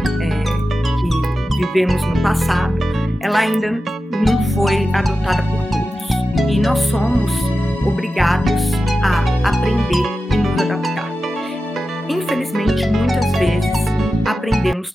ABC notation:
X:1
M:4/4
L:1/16
Q:1/4=114
K:F#m
V:1 name="Synth pluck"
f'3 d'3 b2 c'3 b3 a2- | a2 z12 z2 | f3 a3 g2 a3 g3 f2 | e2 c8 z6 |
f3 g3 f2 g3 b3 f2 | a2 a8 z6 | c e2 f g e2 f a6 g2 |]
V:2 name="String section"
z16 | z16 | [Fcf]16 | [Ecb]16 |
[FBg]16 | [Eda]16 | [F,CF]16 |]
V:3 name="Clean electric guitar"
[DF] z [EG] [GB] z [Bd] [Ac] z2 [GB] [Bd] z [Gc] z [GB] [Bd] | [EA] z [GB] [Ac] z [Bd] [Ac] z2 [GB] [Bd] z2 [Ac] z [GB] | z16 | z16 |
[DF] z [EG] [GB] z [Bd] [Ac] z2 [GB] [Bd] z [Gc] z [GB] [Bd] | [EA] z [GB] [Ac] z [Bd] [Ac] z2 [GB] [Bd] z2 [Ac] z [GB] | [CF] z [EG] [FA] z [Ac] [GB] z2 [FA] [Ac] z [GB] z [FA] [Ac] |]
V:4 name="FM electric piano"
[F,B,DG]16 | [E,B,DGA]16 | [F,G,A,C]16 | [E,B,CG]16 |
[F,B,DG]12- [F,B,DG]2 [F,B,DG]2 | [E,B,DA]16 | [A,CFGc]8- [A,CFGc]2 [G,A,CFc]6 |]
V:5 name="Fingered electric bass" clef=bass
G,,,6 B,,,2 B,,,3 C,, z2 F,,,2 | E,,,6 A,,,2 z8 | F,,,6 G,,,2 G,,,3 A,,, z2 B,,,2 | C,,6 B,,,2 B,,,3 C,, z2 F,,,2 |
G,,,6 B,,,2 B,,,3 C,, z2 F,,,2 | z16 | F,,,6 G,,,2 G,,,3 A,,, z2 B,,,2 |]